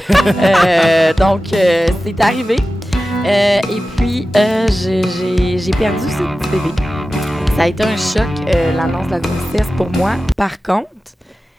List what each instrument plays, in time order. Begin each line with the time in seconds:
0.12 clean electric guitar E3 G3 B3, kick, open hi-hat
0.49 clean electric guitar E3 G3
0.82 clean electric guitar E3 G3, cross-stick, open hi-hat
1.18 clean electric guitar E3 G3, kick
1.53 clean electric guitar E3 G3, open hi-hat
1.88 clean electric guitar E3 G3, kick
2.22 clean electric guitar E3 G3, cross-stick, open hi-hat
2.58 clean electric guitar E3 G3, kick
2.93 clean electric guitar B2 F#3 B3, kick, open hi-hat
3.29 clean electric guitar B2 F#3
3.63 clean electric guitar B2 F#3, cross-stick, open hi-hat
3.98 clean electric guitar B2 F#3, kick
4.34 clean electric guitar B2 F#3, open hi-hat
4.68 clean electric guitar B2 F#3, kick
5.03 clean electric guitar B2 F#3, cross-stick, open hi-hat
5.38 clean electric guitar B2 F#3, kick
5.73 picked electric bass D2, clean electric guitar D3 F#3 A3, kick, open hi-hat
6.07 picked electric bass D2, clean electric guitar D3 F#3
6.41 picked electric bass D2, clean electric guitar D3 F#3, cross-stick, open hi-hat
6.77 picked electric bass D2, clean electric guitar D3 F#3, kick
7.11 picked electric bass D2, clean electric guitar D3 F#3, open hi-hat
7.47 clean electric guitar D3 F#3, kick
7.82 picked electric bass F#2, clean electric guitar D3 F#3, cross-stick, open hi-hat
8.18 picked electric bass D3, clean electric guitar D3 F#3, kick
8.53 picked electric bass F1, clean electric guitar F2 C3 F3, kick, open hi-hat
8.88 picked electric bass F1, clean electric guitar F2 C3
9.22 picked electric bass F1, clean electric guitar F2 C3, cross-stick, open hi-hat
9.58 picked electric bass F1, clean electric guitar F2 C3, kick
9.94 picked electric bass F1, clean electric guitar F2 C3, open hi-hat
10.29 clean electric guitar F2, kick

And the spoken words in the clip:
Euh, donc, euh, c'est arrivé. Euh, et puis, j'ai perdu ce petit bébé. Ça a été un choc, euh, l'annonce de la grossesse pour moi. Par contre,